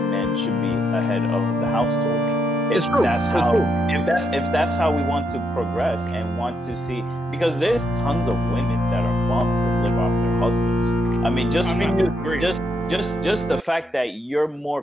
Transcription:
Already playing: D3 A#3 D4 C5
0.38 A#2 A#4
1.53 D3 D5
2.80 F2 F3 A#3 D4 G5
4.04 F2 F5
5.24 F2 F3 C4 F4
6.45 C3
7.63 A#1 A#2 F3 A#3 F4 D5
8.78 C5
9.91 A#4
11.03 G4
11.32 A4
11.59 G4
12.15 A1 A2 F3 C4 F4 A4

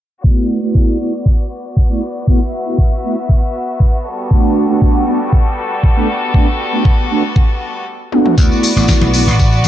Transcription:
0.24 A3 B3 E4 F#4 D5, kick
0.62 A3 B3 E4 F#4
0.75 kick
1.00 A3 B3 E4 F#4
1.26 kick
1.77 kick
1.89 A3 B3 E4 B4
2.27 A3 B3 E4 F#4 E5, kick
2.65 A3 B3 E4 F#4
2.78 kick
3.03 A3 B3 E4 F#4
3.29 kick
3.80 kick
4.05 G3 A4
4.30 A3 B3 D4 F#4, kick
4.69 A3 B3 D4 F#4
4.82 kick
5.07 A3 B3 D4 F#4
5.33 kick
5.83 kick
5.96 A3 B3 D4 A4
6.34 A3 B3 D4 F#4, kick
6.72 A3 B3 D4 F#4
6.85 kick
7.10 A3 B3 D4 F#4
7.36 kick
8.12 A3 B3 D4 F#4, high tom
8.26 mid tom
8.37 D2 A3 B3 E4 F#4 D5, kick, tambourine
8.52 tambourine
8.63 open hi-hat, tambourine
8.75 A1 A3 B3 E4 F#4, tambourine
8.88 kick, snare, tambourine
9.01 B1, tambourine, muted conga
9.13 A3 B3 E4 F#4, open hi-hat, tambourine
9.27 A1, tambourine
9.39 kick, tambourine
9.52 tambourine
9.64 B1, tambourine, muted conga, high conga

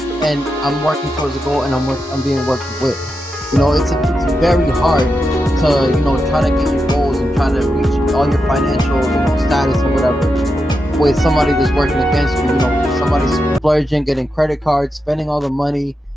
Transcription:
Already playing: D#3 A#3 C#4 C#5, riser
0.00 F4
0.08 F4 G#4
0.13 G#3
0.22 C#4, kick, cross-stick, shaker
0.46 D#4 G#4, shaker
0.58 F4
0.70 G#4, kick, shaker
0.81 G#4
0.93 C#4 F4, shaker
1.06 shaker
1.17 C#4 D#4, kick, cross-stick, shaker
1.29 F4
1.41 D#4, shaker
1.53 G#4
1.65 C#4
1.89 F4
2.13 C#4
2.37 G#4
2.60 C#4
2.85 F4
3.08 C#4
3.33 G#4
3.56 D#2 C#4 D#5, kick, sub drop, shaker
3.67 shaker
3.79 D#4 F#4, shaker
3.91 A#3 F#4
3.98 F#4
4.04 C#4 F5, kick, shaker
4.15 A#4
4.27 C#4 A#4 D#5, shaker
4.50 D#4 A#4, kick, shaker
4.62 F#4
4.75 F#4, shaker
4.86 A#4, shaker
4.98 C#4 B4, kick, cross-stick, shaker
5.22 D#4 A#4, shaker
5.34 F#4
5.46 C#4, kick, shaker
5.58 A#4, shaker
5.70 C#4 F#4 G#4, shaker
5.93 C#4 D#4 A#4, kick, shaker
6.06 F#4
6.18 A#4 C#5, shaker
6.30 A#4
6.41 C#4, kick, shaker
6.65 D#4 F#4, shaker
6.78 F#4, shaker
6.89 C#4, kick, cross-stick, shaker
7.01 A#4
7.13 C#4 A#4, shaker
7.37 D#2 C#4 D#4 G#4, kick, shaker
7.48 F4, shaker
7.57 G#3 F4
7.61 F4, shaker
7.72 G#4
7.84 C#4, kick, shaker
8.08 D#4 G#4, shaker
8.20 F4
8.31 G#4 D#5, kick, shaker
8.44 G#4
8.55 C#4 F4, shaker
8.67 shaker
8.78 C#4 D#4 F5, kick, cross-stick, shaker
8.91 F4
9.02 D#4, shaker
9.15 G#4
9.26 C#4 D#5, kick, shaker
9.38 shaker
9.50 D#4 F4, shaker
9.62 F4
9.73 C#4 C#5, kick, shaker
9.86 G#4
9.98 C#4 G#4, shaker
10.22 C#4 D#4, kick, shaker
10.35 F4
10.45 D#4, shaker
10.57 G#4, shaker
10.69 C#4 D#4, kick, cross-stick, shaker
10.93 D#4, shaker
11.05 F4
11.16 D#2 D#3 C#4 F#5, kick, shaker
11.25 A#3, shaker
11.40 D#4 F#4, shaker
11.53 F#4
11.64 C#4 G#5, kick, shaker
11.77 A#4
11.88 C#4 A#4 F#5, shaker
11.97 F#4
12.12 D#4 A#4, kick, shaker
12.25 F#4
12.36 F#4, shaker
12.47 A#4, shaker
12.58 C#4 F5, kick, cross-stick, shaker
12.83 C#4 D#4 D#5, shaker
12.97 F#4
13.06 C#4, kick, shaker
13.19 A#4, shaker
13.31 C#4 F#4 C#5, shaker
13.55 shaker

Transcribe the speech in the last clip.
and I'm working towards a goal and I'm work I'm being worked with. You know, it's a, it's very hard to you know try to get your goals and try to reach all your financial you know status and whatever with somebody that's working against you. You know, if somebody's splurging, getting credit cards, spending all the money,